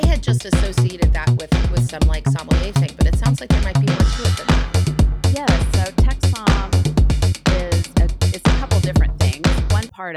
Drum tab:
CC |----------------|----------------|x---------------|----------------|
HH |xx-xxxxxxxxxxxxx|xx-xxxxxxxxxxxxx|xxoxx-oxx-oxxxox|xxoxx-oxxooxxxox|
CP |----------------|----------------|----x-------x---|----x-------x---|
SD |----o-------o---|----o-------o--o|----o-------o---|----o-------o---|
CG |----------------|----------------|-------o--------|-------o--------|
BD |o---o---o---oo--|o---o---oo--o---|o---o---o---oo--|o---o---oo--o---|

CC |----------------|
HH |xxoxx-oxx-oxxxox|
CP |----x-------x---|
SD |----o-------o---|
CG |-------o--------|
BD |o---o---o---oo--|